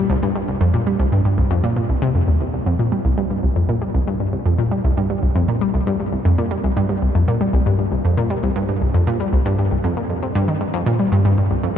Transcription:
0.10 C2
0.23 G2
0.36 G2
0.48 C2
0.61 F2
0.74 A#2
0.87 G3
0.99 C2
1.12 G2
1.25 G2
1.38 C2
1.51 F2
1.64 A#2
1.76 A#2
1.89 C2
2.02 C3
2.15 F2
2.28 D#2
2.41 C2
2.53 C2
2.66 F2
2.79 A#2
2.92 G3
3.05 C2
3.18 G2
3.30 G2
3.43 C2
3.56 F2
3.69 A#2
3.82 G3
3.94 C2
4.07 G2
4.20 G2
4.33 C2
4.46 F2
4.58 A#2
4.71 G3
4.84 C2
4.97 G2
5.10 G2
5.23 C2
5.36 F2
5.48 A#2
5.61 G3
5.74 C2
5.87 G2
6.00 G2
6.13 C2
6.25 F2
6.38 A#2
6.51 G3
6.64 C2
6.77 G2
6.89 G2
7.02 C2
7.15 F2
7.28 A#2
7.41 G3
7.53 C2
7.66 G2
7.79 G2
7.92 C2
8.05 F2
8.17 A#2
8.30 G3
8.43 C2
8.56 G2
8.69 G2
8.82 C2
8.94 F2
9.07 A#2
9.20 G3
9.33 C2
9.46 G2
9.59 G2
9.71 C2
9.84 F2
9.97 A#2
10.10 F2
10.22 C3
10.35 G2
10.48 D#3
10.61 G2
10.74 F2
10.86 A#2
10.99 G3
11.12 G2
11.25 G2
11.38 G2
11.51 C2
11.63 F2

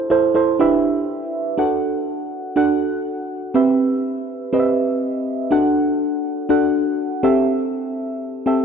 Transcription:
Already playing: E4 A4 C5
0.10 E4 A4 C5
0.35 E4 A4 C5
0.59 D4 E4 G4 B4 E5
1.58 D4 F#4 A4 F#5
2.56 D4 F#4 A4 F#5
3.54 C4 G4 B4 E5
4.53 C4 G4 B4 D#5
4.60 E5
5.51 D4 F#4 A4 F#5
6.49 D4 F#4 A4 F#5
7.23 C4 G4 A4 E5
8.46 C4 G4 A4 E5

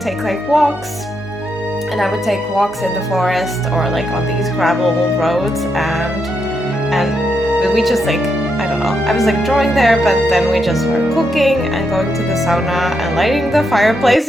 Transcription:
Already playing: F#2 A#3 D#4 A#4 D#5
0.08 G#1 G#2 G#3 D#4 D#5
0.12 D#5
0.55 G#3 F#4 F#5
0.99 G#3 D#4 G#4 G#5
1.42 D#5 A#5
1.46 A#4
1.89 G#3 D#4 B4 B5
2.34 G#3
2.77 B1 B2 G#3 D#4 A#4 A#5
2.98 G#4 G#5
3.18 G#3 F#4 F#5
3.61 D#4 G#4 G#5
3.66 G#3 D#4 G#5
4.08 D#5
4.51 G#3 D#4 D#5
4.96 G#3
5.38 C#2 C#3 G#3 C#4 E4 C#5
5.42 E5
5.82 G#3 E4 E5
6.26 F#3 D#4 E4 F#4 F#5
6.71 G#4 A#4 G#5
7.14 E3 C#4 E4 A#4 A#5
7.59 G#3 F#4
8.03 D2 D3 F3 D4 F4 D5 F5
8.46 G#3 F4 F5
8.88 G3 F4 G4 G5
8.93 F4
9.32 G#4 A#4 G#5
9.75 F3 F4 A#4 A#5
10.22 F3 G#3
10.65 D#2 D#3 G3 D#4 A#4 D#5
10.69 A#3
11.10 C#4 D#4 A#4 C#5
11.56 E1 E2 E3 G#3 C#4 D#4 C#5 D#5
12.03 C#4 E4 C#5 E5
12.50 D#2 D#3 G3 A#3 D#4 G4
12.55 G4
13.00 D#4 C#5
13.51 G#1 G#2 G3 B3 D#4 G4
13.61 G#2
13.88 G#2
14.05 G#2 B3

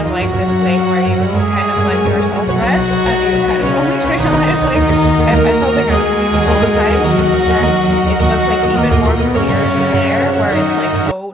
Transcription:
Already playing: D#4 F4 A#4 D#5 F5
0.04 D#2 F3 F4 A#4 D#5 F5
0.18 F#2 F#3 E4 F#4 A#4 C#5 E5 F#5
0.33 F#2 A#4 C#5
0.48 F#2 A#4 C#5
0.61 F#2 A#4 C#5
0.76 F#2 A#4 C#5
1.05 F#2 A#4 C#5
1.19 F#2 A#4 C#5
1.32 F#2 G#3 G#4 A#4 C#5 G#5
1.76 F#2 A#4 C#5
1.90 F#2 A#4 C#5
2.04 F#2 A#4 C#5
2.19 F#2 A#4 C#5
2.33 F#2 A#4 C#5
2.46 B1 F#3 D#4 F#4 B4 C#5 D#5 F#5
2.61 B1 B4 C#5
2.76 B1 B4 C#5
2.90 B1 B4 C#5
3.04 B1 B4 C#5
3.33 B1 B4 C#5
3.47 B1 B4 C#5
3.60 B1 C#3 C#4 B4 C#5
4.04 B1 B4 C#5
4.18 B1 D#3 D#4 B4 C#5 D#5
4.32 B1 B4 C#5
4.46 B1 B4 C#5
4.61 B1 B4 C#5
4.74 D#2 D#3 D#4 F#4 A#4 D#5 F#5
4.89 D#2 A#4 D#5
5.03 D#2 A#4 D#5
5.17 D#2 A#4 D#5
5.31 D#2 A#3 A#4 D#5 A#5
5.60 D#2 A#4 D#5
5.75 D#2 A#4 D#5
5.89 D#2 G#3 G#4 A#4 D#5 G#5
6.32 D#2 A#4 D#5
6.47 D#2 A#4 D#5
6.61 D#2 A#4 D#5
6.75 D#2 A#4 D#5
6.89 D#2 A#4 D#5
7.03 D#2 F#3 F#4 A#4 D#5 F#5
7.18 D#2 A#4 D#5
7.32 D#2 A#4 D#5
7.46 D#2 A#4 D#5
7.61 D#2 A#4 D#5
7.90 D#2 A#4 D#5
8.05 D#2 A#4 D#5
8.19 D#2 F#3 F#4 A#4 D#5 F#5
8.62 D#2 A#4 D#5
8.75 D#2 A#2 A#3 A#4 D#5
8.91 D#2 A#4 D#5
9.04 D#2 A#4 D#5
9.18 D#2 B2 B3 A#4 B4 D#5
9.34 F#2 C#3 C#4 F#4 A#4 C#5 E5 F#5
9.48 F#2 A#4 C#5
9.63 F#2 A#4 C#5
9.77 F#2 A#4 C#5
9.91 F#2 A#4 C#5
10.20 F#2 A#4 C#5
10.35 F#2 A#4 C#5
10.49 F#2 D#3 D#4 A#4 C#5 D#5
10.93 F#2 A#4 C#5
11.07 F#2 C#3 C#4 A#4 C#5

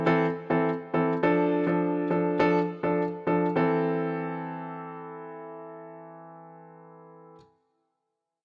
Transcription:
0.06 E3 C4 A4
0.50 E3 C4 A4
0.94 E3 C4 A4
1.23 F3 D4 A4
1.66 F3 D4 A4
2.10 F3 D4 A4
2.39 F3 D4 A4
2.83 F3 D4 A4
3.27 F3 D4 A4
3.56 E3 C4 A4

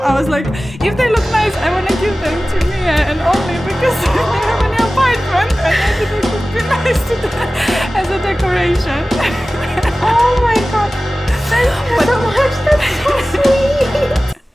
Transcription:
0.09 B1, high tom
0.26 high tom
0.45 B1, mid tom
0.80 B1, floor tom
0.99 floor tom
1.17 E1, kick, crash
1.53 E1, crash
1.89 E1, snare, crash
2.25 E1, snare, crash
2.61 B1, kick, crash
2.97 E1, kick, crash
3.33 E1, snare, crash
3.53 snare
3.70 E1, crash
4.05 F#1, kick, crash
4.42 F#1, crash
4.60 kick
4.78 F#1, snare, crash
5.14 F#1, crash
5.50 C#2, kick, crash
5.87 F#1, kick, crash
6.23 F#1, snare, crash
6.59 D#2, crash
6.96 E1, kick, crash
7.31 E1, crash
7.68 E1, snare, crash
8.04 E1, crash
8.39 B1, kick, crash
8.75 E1, kick, crash
9.11 E1, snare, crash
9.30 snare
9.48 E1, crash
9.83 F#1, kick, crash
10.19 F#1, crash
10.37 kick
10.55 F#1, snare, crash
10.92 F#1, crash
11.28 C#2, kick, crash
11.64 F#1, kick, crash
11.99 F#1, snare, crash
12.20 snare
12.36 F#1, crash
12.72 E1, kick, crash
13.07 E1, crash
13.44 E1, snare, crash
13.80 E1, snare, crash
14.16 B1, kick, crash

